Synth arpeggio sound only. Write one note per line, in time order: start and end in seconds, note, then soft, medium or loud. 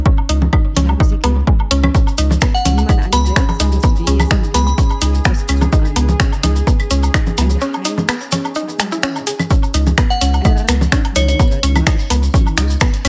0.06 0.09 C#4 medium
0.29 0.38 D#4 medium
0.53 0.62 D#4 medium
0.76 0.80 C#4 medium
1.00 1.09 D#4 medium
1.24 1.30 B3 loud
1.47 1.56 G#3 medium
1.71 1.77 C#4 medium
1.84 1.91 C#4 medium
1.95 1.98 C#4 medium
2.18 2.27 D#4 medium
2.42 2.48 B3 medium
2.65 2.69 C#4 medium
2.89 2.98 D#4 medium
3.13 3.19 B3 medium
3.36 3.40 C#4 medium
3.60 3.69 D#4 medium
3.84 3.89 B3 medium
4.07 4.11 C#4 medium
4.31 4.40 D#4 medium
4.54 4.60 B3 medium
4.78 4.82 C#4 medium
5.02 5.10 D#4 medium
5.25 5.31 B3 medium
5.49 5.52 C#4 medium
5.73 5.81 D#4 medium
5.96 6.02 B3 medium
6.20 6.23 C#4 medium
6.43 6.52 D#4 medium
6.67 6.73 B3 medium
6.91 6.94 C#4 medium
7.14 7.23 D#4 medium
7.38 7.44 B3 medium
7.62 7.65 C#4 medium
7.85 7.94 D#4 medium
8.09 8.15 B3 medium
8.32 8.36 C#4 medium
8.56 8.65 D#4 medium
8.79 8.83 G#3 medium
8.92 8.97 E4 medium
9.03 9.07 C#4 medium
9.27 9.33 G#4 medium
9.51 9.54 C#4 medium
9.74 9.83 D#4 medium
9.98 10.04 B3 medium
10.21 10.25 C#4 medium
10.45 10.54 D#4 medium
10.69 10.74 B3 medium
10.92 10.96 C#4 medium
11.16 11.25 D#4 medium
11.40 11.45 B3 medium
11.63 11.67 C#4 medium
11.87 11.95 D#4 medium
12.10 12.16 B3 medium
12.34 12.37 C#4 medium
12.58 12.66 D#4 medium
12.81 12.87 B3 medium